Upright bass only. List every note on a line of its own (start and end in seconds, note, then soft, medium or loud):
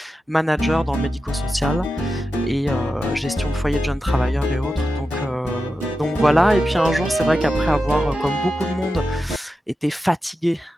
0.57 1.14 C2 medium
1.26 1.83 G1 medium
1.97 2.53 G1 medium
2.67 3.23 F#1 medium
3.36 3.92 F1 medium
4.06 4.62 C2 medium
4.76 5.32 D2 medium
5.45 6.01 G1 medium
6.15 6.71 C2 medium
6.85 7.15 C2 medium
7.19 7.50 A#1 medium
7.55 8.11 G#1 medium
8.24 8.81 D#2 medium
8.95 9.23 F1 medium
9.30 9.36 C2 medium